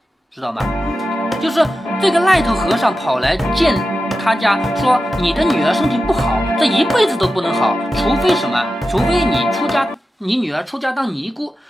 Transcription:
0.57 0.91 G1 loud
0.57 1.72 G3 loud
0.57 1.72 A#3 medium
0.57 1.73 D4 medium
0.57 1.73 F4 loud
0.57 cajon bass loud
0.81 cajon slap soft
0.97 cajon slap soft
1.32 cajon slap loud
1.65 cajon bass medium
1.84 2.31 G3 medium
1.84 2.31 A#3 medium
1.84 2.31 D4 medium
1.84 2.32 F4 loud
2.01 cajon slap soft
2.34 2.64 F1 medium
2.34 3.16 G3 loud
2.34 3.16 A#3 medium
2.34 3.17 D4 medium
2.34 3.17 F4 loud
2.34 cajon bass medium
2.54 cajon slap soft
2.71 cajon slap loud
3.04 cajon slap soft
3.23 3.37 F1 medium
3.23 cajon bass medium
3.39 3.70 G1 loud
3.39 4.37 G3 loud
3.39 4.37 A#3 medium
3.39 4.37 D4 medium
3.39 4.38 F4 loud
3.39 cajon bass loud
3.60 cajon slap soft
3.76 cajon bass medium
4.11 cajon slap loud
4.42 5.24 G3 medium
4.42 5.25 A#3 medium
4.42 5.25 D4 medium
4.42 5.25 F4 loud
4.42 cajon slap soft
4.64 cajon bass loud
4.79 cajon bass medium
4.79 cajon slap medium
5.13 5.44 F1 medium
5.13 cajon bass loud
5.33 6.12 G3 loud
5.33 6.12 A#3 medium
5.33 6.13 D4 medium
5.33 6.13 F4 loud
5.33 cajon slap soft
5.50 cajon slap loud
5.84 cajon bass medium
6.04 6.17 F1 medium
6.16 6.49 G1 loud
6.16 7.30 G3 loud
6.16 7.31 A#3 loud
6.16 7.31 D4 medium
6.16 7.31 F4 loud
6.16 6.70 F5 loud
6.16 cajon bass loud
6.39 cajon slap soft
6.55 cajon slap soft
6.73 6.87 G5 medium
6.90 cajon slap loud
7.23 7.40 D5 medium
7.23 cajon bass loud
7.42 7.89 G3 loud
7.42 7.89 A#3 medium
7.42 7.90 D4 medium
7.42 7.90 F4 loud
7.59 cajon slap medium
7.92 8.23 F1 loud
7.92 8.74 G3 loud
7.92 8.75 A#3 medium
7.92 8.75 D4 loud
7.92 8.75 F4 loud
7.92 8.94 F5 medium
7.92 cajon bass loud
8.12 cajon slap soft
8.29 8.45 A#3 medium
8.29 8.45 D4 medium
8.29 8.45 F4 medium
8.29 cajon slap loud
8.61 8.84 A#3 loud
8.61 8.84 D4 loud
8.61 8.84 F4 loud
8.61 cajon slap soft
8.82 8.95 F1 medium
8.82 cajon bass medium
8.98 9.28 G1 loud
8.98 9.94 G3 loud
8.98 9.94 A#3 medium
8.98 9.94 D4 medium
8.98 9.94 F4 loud
8.98 9.49 F5 loud
8.98 cajon bass loud
9.18 cajon slap soft
9.34 cajon bass medium
9.52 9.66 G5 medium
9.67 9.85 F5 medium
9.67 cajon slap loud
9.86 9.94 D5 medium

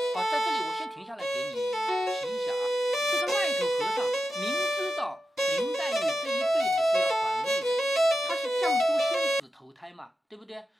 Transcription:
0.00 0.15 B4 medium
0.15 0.81 A4 medium
1.20 1.52 C#5 medium
1.55 1.74 B4 medium
1.73 1.90 A4 medium
1.89 2.08 F#4 medium
2.07 2.25 C#5 medium
2.23 2.95 B4 medium
2.94 3.20 D5 loud
3.28 3.63 C#5 medium
3.61 3.82 B4 medium
3.80 3.98 A4 medium
3.97 4.15 B4 medium
4.14 4.30 C#5 medium
4.31 4.96 D5 medium
5.38 5.59 C#5 loud
5.58 5.76 B4 medium
5.75 5.93 C#5 medium
5.92 6.03 D5 medium
5.92 5.97 E5 loud
6.02 6.10 E5 loud
6.08 6.25 D5 medium
6.26 6.42 C#5 medium
6.41 6.62 E5 medium
6.61 6.72 F#5 loud
6.72 6.79 F#5 medium
6.78 6.96 E5 medium
6.95 7.11 C#5 loud
7.10 7.42 A4 medium
7.45 7.60 C#5 loud
7.63 7.80 B4 medium
7.79 7.97 C#5 loud
7.96 8.13 E5 loud
8.11 8.31 D5 loud
8.29 8.46 C#5 medium
8.45 8.64 B4 loud
8.63 8.81 F#5 loud
8.80 9.01 E5 medium
8.99 9.15 D5 medium
9.14 9.40 C#5 loud

